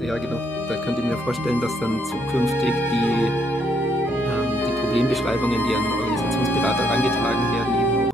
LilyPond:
<<
  \new Staff \with { instrumentName = "Violin" } { \time 4/4 \key c \phrygian \tempo 4 = 60 ees''4 c'''4 aes''4. g''8 | ees''4 c'''4 aes''4. g''8 | }
  \new Staff \with { instrumentName = "Viola" } { \time 4/4 \key c \phrygian g'2 bes'2 | aes'2 g'2 | }
  \new Staff \with { instrumentName = "Cello" } { \time 4/4 \key c \phrygian r2 bes'4 f'8 g'8 | aes'8 f'8 ees'4 des'8 ees'8 f'8 g'8 | }
  \new Staff \with { instrumentName = "Grand piano" } { \clef bass \time 4/4 \key c \phrygian ees,16 ees16 g16 ees'16 ees,16 ees16 g16 ees'16 des,16 des16 f16 f'16 des,16 des16 f16 f'16 | c,16 c16 aes16 ees'16 c,16 c16 aes16 ees'16 bes,,16 bes,16 g16 des'16 bes,,16 bes,16 g16 des'16 | }
>>